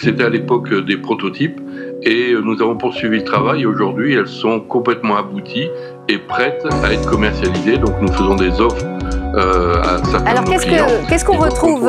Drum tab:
CC |------------------------------------------------|------------------------------------------------|------------------------------------------------|------------------------------------------------|
HH |------------------------------------------------|------------------------------------------------|------------------------------------------------|------------------------------------------------|
SD |------------------------------------------------|------------------------------------------------|------------------------------------------------|------------------------------------------------|
BD |------------------------------------------------|------------------------------------------------|------------------------------------------------|------------------------------------------------|

CC |x-----------------------------------------------|------------------------------------------------|------------------------------------------------|
HH |x--------x--x--------x-----------x-----x--x-----|x--------x--x--------x-----------x--------x-x-x-|x-x-x----x--x--------x-----------x-----x--x-----|
SD |------------------------o-----------------------|------r-----------------------------------o-----|------------------------o-----------------------|
BD |o-----------------------------o--------o--------|o-----------------o-----------o--------o--------|o-----------------------------o--------o--------|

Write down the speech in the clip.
c'était à l'époque des prototypes et nous avons poursuivi le travail. Aujourd'hui, elles sont complètement abouties et prêtes à être commercialisées. Donc nous faisons des offres euh, à certains Alors, de nos clients. qu'est-ce qu'on retrouve,